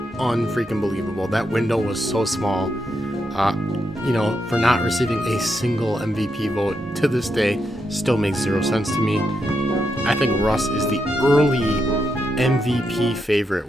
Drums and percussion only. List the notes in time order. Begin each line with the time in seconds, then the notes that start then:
0.13 concert bass drum, snare
0.41 snare
0.68 concert bass drum
0.95 snare
1.23 concert bass drum
1.50 snare
1.77 concert bass drum, snare
1.91 snare
2.05 snare
2.32 concert bass drum, snare
2.59 snare
2.86 concert bass drum
3.13 snare
3.41 concert bass drum
3.68 snare
3.95 concert bass drum, snare, crash
4.09 snare
4.23 snare
4.50 concert bass drum, snare
4.77 snare
5.05 concert bass drum
5.32 snare
5.60 concert bass drum
5.87 snare
6.14 concert bass drum, snare
6.28 snare
6.41 snare
6.68 concert bass drum, snare
6.96 snare
7.23 concert bass drum, snare
7.78 concert bass drum, snare
8.32 concert bass drum, snare, crash
8.74 snare
8.87 concert bass drum, snare
9.14 snare
9.28 snare
9.42 concert bass drum, snare
9.96 concert bass drum
10.24 snare
10.51 concert bass drum, snare
10.91 snare
11.05 concert bass drum, snare
11.32 snare
11.46 snare
11.60 concert bass drum, snare
12.14 concert bass drum
12.41 snare
12.69 concert bass drum, snare, crash
13.10 snare